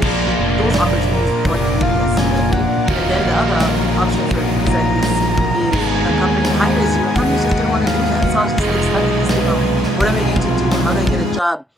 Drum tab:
CC |x---------------|----------------|x---------------|----------------|
HH |----o---o---o---|o---o---o---o---|----o---o---o---|o---o---o---o---|
SD |----o-------oo--|----o--o----oo--|----o-------oo--|----o--o----oo--|
BD |o-------o-o---o-|o-------o-o---o-|o-------o-o---o-|o-------o-o---o-|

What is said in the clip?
Those opportunities weren't really as many. And then the other option for a visa is if a company hires you, and companies just didn't want to do that. So I was just like stuck in this thing of what am I going to do? How do I get a job?